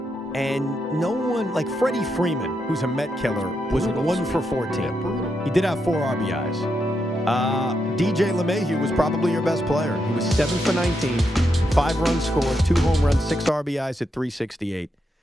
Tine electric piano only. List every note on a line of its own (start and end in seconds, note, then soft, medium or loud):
0.00 0.46 A3 medium
0.00 0.48 C4 medium
0.00 0.49 E4 medium
0.00 0.50 G4 medium
0.00 3.83 B4 medium
0.00 0.48 B5 medium
0.46 0.98 A3 medium
0.46 0.99 C4 medium
0.46 0.99 E4 medium
0.46 1.00 G4 medium
0.51 1.01 B5 medium
0.99 1.86 A3 medium
0.99 1.86 C4 medium
0.99 1.87 E4 medium
0.99 1.88 G4 medium
1.04 1.88 B5 medium
1.87 2.39 A3 medium
1.87 2.39 C4 medium
1.87 2.40 E4 medium
1.87 2.40 G4 medium
1.92 2.41 B5 medium
2.40 3.26 A3 medium
2.40 3.27 C4 medium
2.40 3.27 E4 medium
2.40 3.28 G4 medium
2.44 3.29 B5 medium
3.27 3.79 A3 medium
3.27 3.79 C4 medium
3.27 3.80 E4 medium
3.27 3.81 G4 medium
3.32 3.81 B5 medium
3.81 4.14 A3 medium
3.81 4.15 C4 medium
3.81 4.15 E4 medium
3.81 4.16 G4 medium
3.81 4.16 B4 medium
4.15 4.67 A3 medium
4.15 4.67 C4 medium
4.15 4.68 E4 medium
4.15 4.68 G4 medium
4.19 4.69 C5 medium
4.67 5.19 A2 medium
4.67 5.20 F#3 medium
4.67 5.20 C4 medium
4.67 5.21 D4 medium
4.67 5.21 E4 medium
4.72 5.22 B4 medium
5.20 6.07 A2 medium
5.20 6.07 F#3 medium
5.20 6.08 C4 medium
5.20 6.08 D4 medium
5.20 6.09 E4 medium
5.25 6.09 B4 medium
6.08 6.59 A2 medium
6.08 6.60 F#3 medium
6.08 6.60 C4 medium
6.08 6.61 D4 medium
6.08 6.61 E4 medium
6.12 6.62 B5 medium
6.60 7.47 A2 medium
6.60 7.48 F#3 medium
6.60 7.48 C4 medium
6.60 7.49 D4 medium
6.60 7.49 E4 medium
6.65 7.50 B4 medium
7.48 8.00 A2 medium
7.48 8.00 F#3 medium
7.48 8.01 C4 medium
7.48 8.01 D4 medium
7.48 8.02 E4 medium
7.53 8.02 B5 medium
8.01 8.87 A2 medium
8.01 8.88 F#3 medium
8.01 8.89 C4 medium
8.01 8.89 D4 medium
8.01 8.89 E4 medium
8.06 8.90 B4 medium
8.88 9.40 A2 medium
8.88 9.41 F#3 medium
8.88 9.41 C4 medium
8.88 9.42 D4 medium
8.88 9.42 E4 medium
8.93 9.43 B5 medium
9.42 9.75 A2 medium
9.42 9.76 F#3 medium
9.42 9.77 C4 medium
9.42 9.77 D4 medium
9.42 9.77 E4 medium
9.42 9.77 B4 medium
9.76 10.28 A2 medium
9.76 10.29 F#3 medium
9.76 10.29 C4 medium
9.76 10.29 D4 medium
9.76 10.30 E4 medium
10.29 10.80 A3 medium
10.29 10.81 C4 medium
10.29 10.82 E4 medium
10.29 10.82 G4 medium
10.34 10.83 B4 loud
10.81 11.68 A3 medium
10.81 11.69 C4 medium
10.81 11.70 E4 medium
10.81 11.70 G4 medium
10.86 11.71 B4 medium
11.69 12.21 A3 medium
11.69 12.22 C4 medium
11.69 12.22 E4 medium
11.69 12.23 G4 medium
11.74 12.23 B4 loud
12.22 13.08 A3 medium
12.22 13.09 C4 medium
12.22 13.10 E4 medium
12.22 13.11 G4 medium
12.27 13.11 B4 medium
13.10 13.49 A3 medium
13.10 13.49 C4 medium
13.10 13.49 E4 medium
13.10 13.49 G4 medium
13.14 13.49 B4 loud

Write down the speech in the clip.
And no one, like Freddie Freeman, who's a Met killer, was Brutal one for 14. yeah, brutal. He did have four RBIs. Uh, DJ LeMahieu was probably your best player. He was seven for 19, five runs scored, two home runs, six RBIs at 368.